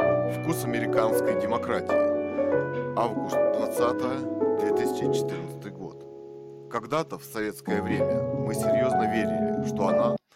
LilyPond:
<<
  \new Staff \with { instrumentName = "Upright piano" } { \time 4/4 \key fis \minor \tempo 4 = 95 d''4. cis''16 b'16 cis''4 d''8. cis''16 | b'4~ b'16 d''16 cis''8 b'4 a'16 gis'16 fis'8 | gis'2. r4 | r8 cis''4 e''8 fis''4. d''8 | }
  \new Staff \with { instrumentName = "Upright piano" } { \time 4/4 \key fis \minor \tuplet 3/2 { <b,, d'>8 b8 fis'8 d'8 fis'8 d'8 fis,8 b8 fis'8 d'8 fis'8 d'8 } | \tuplet 3/2 { cis,8 b8 e'8 cis'8 e'8 cis'8 gis,8 b8 e'8 cis'8 e'8 cis'8 } | <cis, b cis' e'>1 | \tuplet 3/2 { fis,8 cis8 b,8 cis8 a8 cis8 fis,8 a8 gis8 cis8 a8 cis8 } | }
>>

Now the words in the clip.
Вкус американской демократии. Август 20 2014 год. Когда-то в советское время мы серьезно верили, что она,